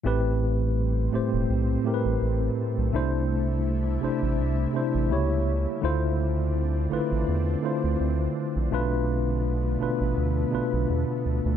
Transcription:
0.04 1.10 A1 loud
0.04 0.80 A2 loud
0.04 2.91 G3 medium
0.04 0.80 A3 loud
0.04 5.07 A3 medium
0.04 2.91 C4 medium
0.04 0.81 C4 medium
0.04 0.81 G4 medium
0.04 0.82 B4 loud
1.12 1.21 E1 soft
1.12 1.64 A2 medium
1.12 1.64 A3 medium
1.12 1.65 C4 medium
1.12 1.65 G4 medium
1.12 1.66 C5 medium
1.33 1.46 E1 medium
1.50 1.78 B1 loud
1.84 2.61 A2 medium
1.84 2.61 A3 medium
1.84 2.62 C4 medium
1.84 2.62 G4 medium
1.84 1.94 A#4 medium
1.94 2.66 B4 medium
2.05 2.18 A1 medium
2.22 2.50 A1 medium
2.78 2.91 B1 medium
2.93 3.99 C2 medium
2.93 3.69 C3 loud
2.93 5.09 C3 medium
2.93 3.70 A3 medium
2.93 5.09 D4 medium
2.93 3.70 D4 loud
2.93 5.80 E4 medium
2.93 3.70 E4 loud
2.93 3.71 C5 loud
4.01 4.11 A1 soft
4.01 4.53 C3 medium
4.01 4.54 A3 medium
4.01 4.54 D4 medium
4.01 4.55 E4 medium
4.01 4.55 C5 medium
4.22 4.41 A1 medium
4.39 4.67 C2 medium
4.73 5.10 C3 medium
4.73 5.10 A3 medium
4.73 5.11 D4 medium
4.73 5.10 E4 medium
4.73 5.12 C5 medium
4.95 5.13 A1 medium
5.09 5.67 C#2 loud
5.09 5.69 C#3 medium
5.09 5.70 A#3 medium
5.09 5.70 E4 medium
5.09 5.70 G4 medium
5.09 5.71 C#5 medium
5.81 6.88 D2 loud
5.81 6.58 D3 loud
5.81 11.57 D3 medium
5.81 6.59 A3 medium
5.81 8.69 C4 medium
5.81 8.69 D4 medium
5.81 6.59 E4 medium
5.81 6.59 F4 loud
5.81 6.60 C5 loud
6.90 7.00 A1 soft
6.90 7.42 D3 medium
6.90 7.43 A3 medium
6.90 7.43 E4 medium
6.90 7.44 F4 medium
6.90 7.44 B4 medium
7.12 7.24 A1 medium
7.28 7.56 E2 loud
7.62 8.39 D3 medium
7.62 8.39 A3 medium
7.62 8.40 E4 medium
7.62 8.40 F4 medium
7.62 8.41 C5 medium
7.84 7.97 D2 medium
8.01 8.28 D2 medium
8.56 8.69 A#1 medium
8.71 9.77 B1 loud
8.71 9.47 B2 loud
8.71 9.48 A3 medium
8.71 11.57 A3 medium
8.71 11.57 B3 medium
8.71 9.48 D4 loud
8.71 9.49 F4 medium
8.71 9.49 B4 loud
9.79 9.89 A1 soft
9.79 10.31 B2 medium
9.79 10.32 A3 medium
9.79 10.32 D4 medium
9.79 10.33 F4 medium
9.79 10.33 B4 medium
10.01 10.13 A1 medium
10.17 10.45 D2 medium
10.51 10.61 B1 soft
10.51 11.28 B2 medium
10.51 11.28 A3 medium
10.51 11.29 D4 medium
10.51 11.29 F4 medium
10.51 11.30 B4 medium
10.73 10.86 B1 medium
10.90 11.05 E2 medium
11.26 11.41 D2 medium
11.46 11.57 D2 medium

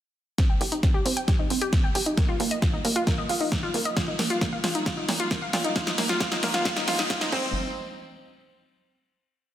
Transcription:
0.38 0.46 C4 medium
0.38 kick loud
0.38 snare soft
0.38 closed hi-hat medium
0.50 0.54 G5 medium
0.61 0.76 C2 loud
0.61 0.71 G4 medium
0.61 open hi-hat loud
0.72 0.76 D#4 medium
0.72 closed hi-hat medium
0.83 0.90 C4 medium
0.83 kick loud
0.83 snare soft
0.83 closed hi-hat medium
0.94 1.02 G4 loud
1.05 1.20 C2 medium
1.05 1.13 C4 medium
1.05 open hi-hat loud
1.17 1.21 G5 medium
1.17 closed hi-hat medium
1.28 1.39 G4 medium
1.28 kick loud
1.28 snare medium
1.28 closed hi-hat medium
1.39 1.43 D#4 medium
1.50 1.65 G1 medium
1.50 1.58 C4 medium
1.50 open hi-hat loud
1.61 1.69 G4 loud
1.61 closed hi-hat medium
1.73 1.80 C4 medium
1.73 kick loud
1.73 snare medium
1.73 closed hi-hat medium
1.84 1.88 G5 medium
1.95 2.10 G1 loud
1.95 2.06 G4 medium
1.95 open hi-hat loud
2.06 2.11 D#4 medium
2.06 closed hi-hat medium
2.17 2.25 A#3 medium
2.17 kick loud
2.17 snare medium
2.17 closed hi-hat medium
2.29 2.36 F4 loud
2.40 2.55 D#2 loud
2.40 2.47 A#3 medium
2.40 open hi-hat loud
2.51 2.55 D#5 medium
2.51 closed hi-hat medium
2.62 2.73 F4 medium
2.62 kick loud
2.62 snare medium
2.62 closed hi-hat medium
2.73 2.78 D#4 medium
2.85 3.00 D#2 medium
2.85 2.92 A#3 medium
2.85 open hi-hat loud
2.96 3.03 F4 loud
2.96 closed hi-hat medium
3.07 3.14 A#3 medium
3.07 kick loud
3.07 snare medium
3.07 closed hi-hat medium
3.18 3.23 D#5 medium
3.29 3.44 D#1 medium
3.29 3.40 F4 medium
3.29 open hi-hat loud
3.41 3.45 D#4 medium
3.41 open hi-hat medium
3.52 3.59 A#3 medium
3.52 kick loud
3.52 snare medium
3.52 closed hi-hat medium
3.63 3.70 F4 loud
3.74 3.89 D#1 loud
3.74 3.81 A#3 medium
3.74 open hi-hat loud
3.85 3.90 D#5 medium
3.85 closed hi-hat medium
3.97 4.07 F4 medium
3.97 kick loud
3.97 snare medium
3.97 closed hi-hat medium
4.08 4.12 D#4 medium
4.19 4.34 A#1 medium
4.19 4.26 A#3 medium
4.19 snare medium
4.19 open hi-hat loud
4.30 4.37 F4 loud
4.30 closed hi-hat medium
4.41 4.49 A#3 medium
4.41 kick loud
4.41 snare medium
4.41 closed hi-hat medium
4.53 4.57 F5 medium
4.64 4.79 A#1 medium
4.64 4.74 F4 medium
4.64 snare medium
4.64 open hi-hat loud
4.75 4.79 D#4 medium
4.75 closed hi-hat medium
4.86 4.97 F4 medium
4.86 kick loud
4.86 snare medium
4.86 closed hi-hat medium
4.97 5.02 D#4 medium
5.09 5.23 A#2 medium
5.09 5.16 A#3 medium
5.09 snare medium
5.09 open hi-hat loud
5.20 5.27 F4 loud
5.20 closed hi-hat medium
5.31 5.38 A#3 medium
5.31 kick loud
5.31 snare medium
5.31 closed hi-hat medium
5.42 5.46 F5 medium
5.53 5.68 A#2 loud
5.53 5.64 F4 medium
5.53 snare medium
5.53 open hi-hat loud
5.64 5.69 D#4 medium
5.64 closed hi-hat medium
5.76 5.86 F4 medium
5.76 kick loud
5.76 snare medium
5.76 closed hi-hat medium
5.87 5.91 D#4 medium
5.87 snare medium
5.98 6.13 F1 loud
5.98 6.05 A#3 medium
5.98 snare medium
5.98 open hi-hat loud
6.09 6.16 F4 loud
6.09 snare medium
6.09 closed hi-hat medium
6.20 6.31 F4 medium
6.20 kick loud
6.20 snare medium
6.20 closed hi-hat medium
6.32 6.36 D#4 medium
6.32 snare medium
6.43 6.58 F1 medium
6.43 6.50 A#3 medium
6.43 snare loud
6.43 open hi-hat loud
6.54 6.61 F4 loud
6.54 snare medium
6.54 closed hi-hat medium
6.65 6.76 F4 medium
6.65 kick loud
6.65 snare loud
6.65 closed hi-hat medium
6.76 6.81 D#4 medium
6.76 snare medium
6.88 7.02 F1 medium
6.88 6.98 F4 medium
6.88 snare loud
6.88 open hi-hat loud
6.99 7.03 D#4 medium
6.99 snare loud
6.99 open hi-hat medium
7.10 7.21 F4 medium
7.10 kick loud
7.10 snare loud
7.10 closed hi-hat medium
7.21 7.26 D#4 medium
7.21 snare medium
7.32 7.53 C2 medium
7.32 7.53 C4 medium
7.32 kick loud
7.32 crash medium

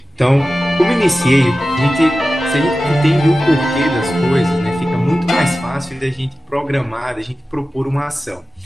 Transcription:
0.39 0.94 F2 soft
0.39 0.47 A4 soft
0.39 1.03 D5 soft
0.39 0.78 F5 soft
0.61 0.69 A4 soft
0.81 0.89 A4 soft
0.81 0.89 G5 soft
1.00 1.53 F2 soft
1.00 1.08 A4 soft
1.00 1.60 C5 soft
1.00 1.09 A5 soft
1.20 1.28 A4 soft
1.20 1.28 D6 medium
1.40 1.48 A4 soft
1.40 1.53 C6 soft
1.51 1.61 A#5 soft
1.60 2.13 C3 soft
1.60 1.68 A#4 soft
1.60 2.22 E5 soft
1.60 1.82 C6 medium
1.80 1.88 A#4 soft
1.80 2.02 A5 medium
2.00 2.08 A#4 soft
2.00 2.19 G5 soft
2.19 2.72 C3 soft
2.19 2.28 A#4 soft
2.19 2.39 D5 medium
2.19 2.81 E5 medium
2.40 2.48 A#4 soft
2.40 2.59 C5 medium
2.60 2.79 A#4 medium
2.60 2.68 A#4 soft
2.79 3.33 D3 medium
2.79 2.87 A4 medium
2.79 3.39 A4 medium
2.79 3.20 F5 medium
2.99 3.07 A4 soft
3.19 3.27 A4 medium
3.19 3.41 G5 medium
3.40 3.94 C3 medium
3.40 3.48 E4 medium
3.40 4.03 C5 medium
3.40 3.59 A5 medium
3.59 3.69 E4 soft
3.59 3.82 A#5 medium
3.80 3.89 E4 soft
3.80 3.91 A5 medium
3.91 3.95 G5 medium
4.01 4.58 F2 medium
4.01 4.10 A4 soft
4.01 4.98 A4 medium
4.01 4.64 F5 medium
4.23 4.31 A4 soft
4.44 4.52 A4 soft
4.65 5.22 F2 soft
4.65 4.73 A4 soft
4.86 4.94 A4 soft
5.08 5.16 A4 soft
5.29 5.53 F2 medium
5.29 5.53 C4 medium
5.29 5.53 A4 medium
5.29 5.52 F5 medium

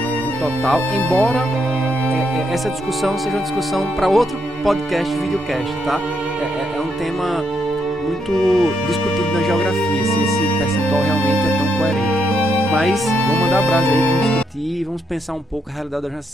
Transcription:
0.00 0.34 A#2 medium
0.00 0.30 D4 soft
0.00 0.30 A#4 soft
0.00 0.34 A#5 medium
0.30 2.83 C3 soft
0.30 0.72 C4 soft
0.30 0.73 A4 soft
0.30 1.56 A5 medium
0.70 1.12 D#4 soft
0.70 1.13 C5 soft
1.10 1.54 C4 soft
1.10 1.55 A4 soft
1.53 1.94 D#4 soft
1.53 1.97 C5 soft
1.53 2.83 G5 medium
1.95 2.40 C4 soft
1.95 2.41 A4 soft
2.39 2.82 D#4 soft
2.39 2.80 C5 soft
2.81 7.99 D3 soft
2.81 3.26 F#4 soft
2.81 3.28 A4 soft
2.81 4.22 G5 soft
3.25 3.72 D4 soft
3.25 3.74 F#4 soft
3.71 4.17 F#4 soft
3.71 4.23 A4 soft
4.17 5.54 D4 soft
4.17 4.65 F#4 soft
4.17 7.81 F#5 soft
4.65 5.13 A4 soft
5.11 5.55 F#4 soft
5.53 6.02 A4 soft
5.53 6.91 A#4 soft
6.01 6.45 F#4 soft
6.46 6.92 A4 soft
6.90 7.37 F#4 soft
6.90 8.24 A4 soft
7.35 7.81 A4 soft
7.80 8.23 F#4 soft
8.23 13.02 G2 medium
8.23 9.56 A#3 soft
8.23 10.74 A#4 medium
8.23 9.61 D5 medium
9.59 9.99 G3 medium
9.59 10.80 A#5 medium
10.00 10.37 A3 medium
10.38 10.78 A#3 soft
10.76 11.94 C4 soft
10.76 11.94 C5 medium
10.76 11.94 A5 medium
11.92 12.32 A#3 medium
11.92 12.33 A#4 medium
11.92 13.05 G5 medium
12.30 12.68 A3 medium
12.30 12.69 C5 medium
12.67 13.04 A#3 medium
12.67 13.08 A#4 medium
13.05 14.43 C3 medium
13.05 13.45 A3 medium
13.05 13.48 A4 medium
13.05 14.23 A5 medium
13.44 13.83 C4 medium
13.44 13.87 C5 medium
13.84 14.23 C4 medium
13.84 14.24 A#4 medium
14.21 14.43 A3 medium
14.21 14.43 A4 medium
14.21 14.43 F5 medium

